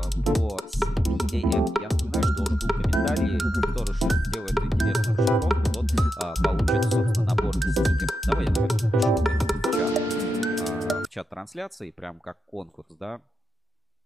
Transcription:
Already playing: G1
0.03 closed hi-hat
0.12 closed hi-hat
0.26 A#3 D4 F4 A4, closed hi-hat
0.35 kick, closed hi-hat
0.50 closed hi-hat
0.59 cross-stick, closed hi-hat
0.73 D1, closed hi-hat
0.82 cross-stick
0.97 kick
1.05 D2 F3 A3 C4 E4, closed hi-hat
1.20 cross-stick, closed hi-hat
1.29 closed hi-hat
1.44 F3 A3 C4 E4
1.52 F3 A3 C4 G4, closed hi-hat
1.67 closed hi-hat
1.76 cross-stick
1.90 kick, closed hi-hat
1.99 D2, closed hi-hat
2.14 F3 A3 C4 E4, closed hi-hat
2.23 F6, kick, closed hi-hat
2.37 closed hi-hat
2.46 cross-stick, closed hi-hat
2.61 D1, closed hi-hat
2.69 cross-stick
2.84 kick
2.93 D2 F3 A3 C4 E4 G6, closed hi-hat
3.08 closed hi-hat
3.16 F3 A3 C4 E4, closed hi-hat
3.40 F6, closed hi-hat
3.54 F6, closed hi-hat
3.63 D1, cross-stick
3.78 closed hi-hat
3.87 closed hi-hat
4.01 F3 A3 C4 E4, closed hi-hat
4.10 G6, kick, closed hi-hat
4.25 closed hi-hat
4.33 cross-stick, closed hi-hat
4.48 D1, closed hi-hat
4.57 cross-stick
4.72 kick
4.80 A2 F3 A3 C4 E4 G6, closed hi-hat
4.95 G6, cross-stick, closed hi-hat
5.04 closed hi-hat
5.18 C4 E4 G4 B4
5.27 C4 E4 G4 B4, closed hi-hat
5.42 D2, closed hi-hat
5.51 cross-stick
5.65 kick, closed hi-hat
5.74 closed hi-hat
5.89 closed hi-hat
5.98 E6, kick, closed hi-hat
6.12 closed hi-hat
6.21 cross-stick, closed hi-hat
6.36 A1, closed hi-hat
6.44 cross-stick
6.59 kick
6.68 A2 C4 E4 G4 B4 G6, closed hi-hat
6.83 closed hi-hat
6.91 C4 E4 G4 B4, closed hi-hat
7.15 closed hi-hat
7.29 closed hi-hat
7.38 A1, cross-stick
7.53 closed hi-hat
7.62 G6, closed hi-hat
7.76 C4 E4 G4 B4, closed hi-hat
7.85 G6, kick, closed hi-hat
8.00 G6, closed hi-hat
8.08 G6, cross-stick, closed hi-hat
8.23 A1, closed hi-hat
8.32 cross-stick
8.47 kick, cross-stick
8.55 A2 C4 E4 G4 B4, closed hi-hat
8.70 cross-stick, closed hi-hat
8.79 closed hi-hat
8.94 C4 E4 G4 B4
9.02 C4 E4 G4 D5, closed hi-hat
9.17 D2, closed hi-hat
9.26 A6, cross-stick
9.40 kick, cross-stick, closed hi-hat
9.49 E1, cross-stick, closed hi-hat
9.64 C4 E4 G4 B4, cross-stick, closed hi-hat
9.73 G2 A#3 D4 F4 A4 F6, closed hi-hat, downlifter, shaker
9.87 closed hi-hat, shaker
9.96 closed hi-hat, high bongo
10.11 closed hi-hat, shaker
10.20 shaker
10.34 shaker
10.43 G6, closed hi-hat
10.58 closed hi-hat, shaker
10.66 closed hi-hat, shaker
10.81 shaker
10.90 F6, closed hi-hat, high bongo

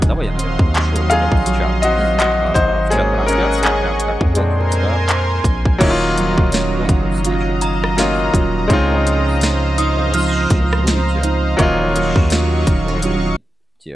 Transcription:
Already playing: F#3 C#4
0.02 D#1 D#3 F#3 D#5 F5 C6, kick, closed hi-hat
0.39 C4, closed hi-hat
0.59 D#2, kick
0.75 clap, closed hi-hat
0.96 closed hi-hat
1.10 F#3 C4 F4 G#4 F5, closed hi-hat
1.32 A#1, kick
1.46 F#3, closed hi-hat
1.82 C4 F#4 D#5, closed hi-hat
2.18 F#4 D#5, clap, closed hi-hat
2.54 G#1 D#4 C5, kick, closed hi-hat
2.90 G#2 F#3 A#3 C#4 G#4 D#5 F#5 C#6, closed hi-hat
3.26 C#4 A#4, closed hi-hat
3.63 C#4 G#4, clap, closed hi-hat
4.00 closed hi-hat
4.21 F2, kick
4.35 A#2 G#3 C4 D4 A#4 C5 G#5 C6, closed hi-hat
4.72 C4, closed hi-hat
5.09 clap, closed hi-hat
5.44 A#1, kick, closed hi-hat
5.65 A#1, kick
5.78 D#1 D#3 F#3 A#3 C#4 F4 D#5 F5 A#5 C#6, kick, closed hi-hat, crash
5.83 D#4 E4
5.90 F4
6.17 F#3, closed hi-hat
6.38 D#1, kick
6.52 F#3 C#4 F4, snare, closed hi-hat
6.89 F#1 F4, kick, closed hi-hat
7.25 F#3 C#4 F4, closed hi-hat
7.61 A#5, closed hi-hat
7.84 cross-stick
7.97 F#3 A#3 C#4 D#4 F4, snare, closed hi-hat
8.34 D#1 F#3 C#4 F4, kick, closed hi-hat
8.68 C#2 C#3 G#3 C4 C#4 D#4 C5, kick, closed hi-hat
8.72 D#4 F4
9.06 F3, closed hi-hat
9.41 F3 C4 D#4, snare, closed hi-hat
9.78 D#4 D#6, closed hi-hat
10.14 F3 C4 D#4 F6, closed hi-hat
10.50 C#2, kick, closed hi-hat
10.73 cross-stick
10.86 C4, snare, closed hi-hat
11.23 F3 C4 D#4, closed hi-hat
11.57 D#1 D#3 F#3 A#3 C#4 F4 D#5 C#6, kick, closed hi-hat
11.61 D#4 F4
11.95 F#3, closed hi-hat
12.16 D#2, kick
12.30 F#3 C#4 F4, snare, closed hi-hat
12.67 D#1 D#4, kick, closed hi-hat
12.88 F4
13.02 F#3 C#4 F4, closed hi-hat

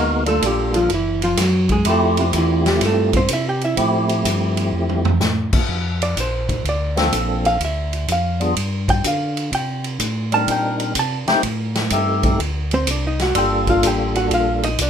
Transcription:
Already playing: D2 G#3 A#3 B3 D#4 F#4 A#4
0.26 G3 A3 A#3 D4 F4 A4, ride
0.42 A#1, kick, hi-hat pedal, ride
0.46 G3 G4
0.74 F3 F4, ride
0.89 F#1, kick, ride
0.94 E3 E4
1.22 F3 F4, ride
1.37 F#2 F#3, kick, snare, hi-hat pedal, ride
1.41 F#4
1.69 G#3 G#4, kick, ride
1.85 F2 A3 C4 E4 F4 G4, kick, ride
1.90 A3 A4
2.17 C3 C4, ride
2.33 E2, kick, hi-hat pedal, ride
2.38 E3 E4
2.66 G3 G4, snare, ride
2.81 G2, kick, snare, ride
2.86 A3 A4
3.13 C4 C5, kick, ride
3.28 C3, kick, hi-hat pedal, ride
3.33 E4 E5
3.48 G4 G5
3.61 E4 E5, ride
3.77 A2 F3 A3 C4 E4 G4, kick, ride
4.09 ride
4.25 G2, kick, hi-hat pedal, ride
4.57 ride
4.73 F2
4.89 floor tom
5.05 floor tom
5.20 A2, snare, hi-hat pedal
5.53 A2, kick, crash
5.69 F2, kick
6.02 D5, ride
6.17 A#1 C5, kick, hi-hat pedal, ride
6.49 kick, ride
6.64 D2, kick, ride
6.69 D5
6.96 F3 A#3 C4 D4 A4, snare, ride
7.12 A#1, kick, hi-hat pedal, ride
7.45 F5, ride
7.60 D2, kick, ride
7.65 E5
7.93 ride
8.08 F2, kick, hi-hat pedal, ride
8.12 F5
8.40 G3 B3 D4 F4 G#4, ride
8.56 G2, kick, ride
8.88 G5, kick, ride
9.04 D3 F5, kick, hi-hat pedal, ride
9.37 ride
9.52 C3 G5, kick, ride
9.84 ride
9.99 A2, kick, hi-hat pedal, ride
10.32 G3 C4 D4 D#4 A#4 A5, ride
10.48 A#2 G5, kick, ride
10.80 ride
10.95 C3, kick, hi-hat pedal, ride
10.99 A5
11.28 C3 A3 C4 D#4 G4 C5, snare, ride
11.43 A2, kick, ride
11.75 snare, ride
11.90 G2 A3 C4 D#4 G4 A4, kick, hi-hat pedal, ride
12.23 kick, ride
12.39 D2, kick, ride
12.71 C4 C5, ride
12.87 C2 D4 D5, kick, hi-hat pedal, ride
13.07 D#4 D#5
13.19 F#4 F#5, snare, ride
13.35 G1 G3 A#3 D4 F4 G4 A4 G5, kick, ride
13.67 F4 F5, kick, ride
13.83 A1 G4, kick, hi-hat pedal, ride
13.87 G5
14.15 F#4 F#5, ride
14.31 A#1 F4 F5, kick, ride
14.63 D#4 D#5, ride
14.79 C2 D4 D5, kick, hi-hat pedal, ride

